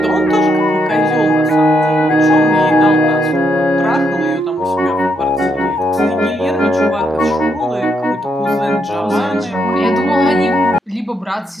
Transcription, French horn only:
0.00 0.85 F#3 soft
0.89 1.48 D#3 soft
1.50 2.09 D#3 soft
2.09 2.66 D#3 medium
2.71 3.34 D#3 medium
3.33 4.38 F3 soft
4.78 4.85 F#3 soft
4.99 5.06 F#3 soft
5.40 5.47 F#3 soft
5.59 5.66 F#3 soft
5.98 6.05 G#3 soft
6.17 6.25 G#3 soft
6.59 6.66 G#3 soft
6.79 6.87 G#3 medium
7.21 7.28 A#3 soft
7.41 7.48 A#3 soft
7.82 7.90 B3 soft
8.04 8.11 B3 soft
8.47 8.54 G#3 soft
8.68 8.75 G#3 soft
9.10 9.18 G#3 soft
9.30 9.38 G#3 soft
9.53 10.69 F#3 soft
10.74 10.78 G#3 medium

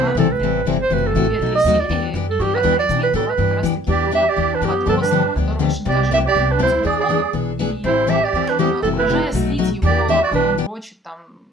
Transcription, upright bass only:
0.00 0.14 C2 medium
0.15 0.39 B1 medium
0.39 0.64 A1 medium
0.65 0.90 G1 medium
0.90 1.14 F#1 medium
1.15 1.39 A1 medium
1.39 1.63 B1 medium
1.64 1.88 D#2 medium
1.89 2.13 E2 medium
2.14 2.38 F#2 loud
2.39 2.63 G2 medium
2.64 2.88 E2 medium
2.89 3.13 B2 medium
3.14 3.37 A2 medium
3.38 3.62 G2 medium
3.63 3.87 F#2 medium
3.87 4.27 E2 medium
4.37 4.58 E2 medium
4.61 4.82 F#2 medium
4.87 5.26 G2 medium
5.36 5.75 D2 medium
5.86 6.25 C2 loud
6.34 6.56 C2 medium
6.60 6.81 D2 medium
6.84 7.24 E2 medium
7.34 7.73 B1 medium
7.84 8.23 A1 loud
8.33 8.73 E2 medium
8.82 9.22 F#1 medium
9.32 9.72 B1 medium
9.82 10.22 E2 loud
10.31 10.67 B1 medium

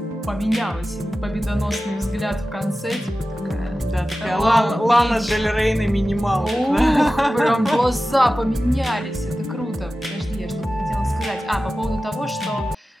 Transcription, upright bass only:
1.42 1.59 A#1 loud
1.59 1.68 D2 medium
2.01 2.13 A#1 medium
2.31 2.43 F1 medium
3.80 3.96 A#1 loud
3.96 4.06 D2 medium
4.39 4.51 A#1 medium
5.28 5.40 F1 medium
5.45 5.54 D2 medium
5.58 6.11 A1 loud
6.17 6.33 A1 medium
6.33 6.43 D2 medium
6.77 6.89 A1 medium
7.06 7.18 E1 medium
8.54 8.72 A1 medium
8.72 8.81 D2 medium
9.15 9.26 A1 medium
10.92 11.09 A#1 loud
11.09 11.18 D2 medium
11.52 11.64 A#1 medium
11.82 11.94 F1 medium

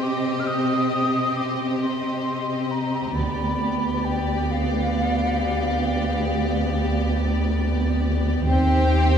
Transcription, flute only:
0.03 0.41 D6 soft
0.40 0.49 F6 soft
0.47 1.38 D#6 medium
1.37 1.62 D6 soft
1.82 2.73 C6 medium
2.71 3.17 A#5 medium
3.16 4.06 B5 medium
4.05 4.53 G5 medium
4.51 7.16 F5 medium
8.47 9.17 G5 medium

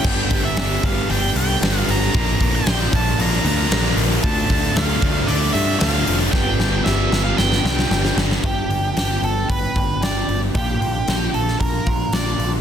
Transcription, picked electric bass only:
0.04 0.25 G1 loud
0.31 0.51 G1 medium
0.57 0.77 G1 medium
0.83 1.03 G1 medium
1.09 1.30 G1 medium
1.36 1.56 C2 medium
1.61 1.82 G1 medium
1.88 2.08 G1 medium
2.15 2.35 A#1 loud
2.41 2.61 A#1 medium
2.67 2.87 A#1 medium
2.93 3.13 A#1 medium
3.19 3.39 A#1 medium
3.44 3.65 D2 medium
3.70 3.91 A#1 loud
3.97 4.17 A#1 medium
4.24 4.44 D2 loud
4.50 4.70 D2 medium
4.76 4.96 D2 loud
5.02 5.22 D2 loud
5.28 5.49 D2 medium
5.55 5.75 G2 medium
5.82 6.02 D2 medium
6.08 6.28 F1 medium
6.33 6.53 G1 medium
6.59 6.80 G1 medium
6.86 7.06 G1 medium
7.12 7.32 G1 medium
7.38 7.58 G1 medium
7.65 7.85 C2 medium
7.91 8.11 G1 medium
8.17 8.37 G1 medium
8.44 8.65 G1 medium
8.69 8.90 G1 medium
8.95 9.17 G1 medium
9.22 9.43 G1 medium
9.49 9.70 G1 medium
9.76 9.97 G1 medium
10.01 10.22 G1 medium
10.28 10.49 G1 medium
10.55 10.76 A#1 medium
10.81 11.02 A#1 medium
11.08 11.29 A#1 medium
11.34 11.55 A#1 medium
11.60 11.81 A#1 medium
11.87 12.07 A#1 medium
12.13 12.34 A#1 medium
12.39 12.60 A#1 medium

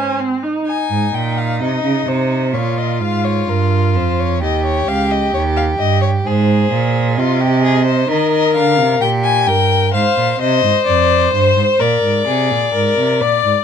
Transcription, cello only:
0.00 0.18 G#2 medium
0.90 1.12 G#2 medium
1.14 1.62 A#2 medium
1.60 1.83 C3 medium
1.83 2.06 C#3 medium
2.06 2.55 C3 medium
2.53 3.02 A#2 medium
3.01 3.47 G#2 medium
3.47 3.96 G2 medium
3.94 4.43 F2 medium
4.41 4.87 D#2 medium
4.87 5.33 C#2 medium
5.34 5.79 D#2 medium
5.79 6.25 G2 medium
6.25 6.71 G#2 loud
6.71 7.19 A#2 medium
7.17 8.08 C3 loud
8.09 8.57 D#3 medium
8.55 8.79 D3 medium
8.78 9.01 C3 medium
9.01 9.49 A#2 medium
9.47 9.93 G2 medium
9.94 10.02 G#2 medium
10.17 10.39 A#2 medium
10.40 10.63 C3 medium
10.64 10.72 G#2 medium
10.86 11.33 F2 medium
11.34 11.56 G2 medium
11.56 11.64 G#2 medium
11.80 12.03 A#2 medium
12.04 12.27 G#2 medium
12.27 12.52 C3 medium
12.51 12.74 A#2 medium
12.74 12.97 G#2 medium
12.98 13.22 C3 medium
13.21 13.44 A#2 medium
13.45 13.53 G#2 medium

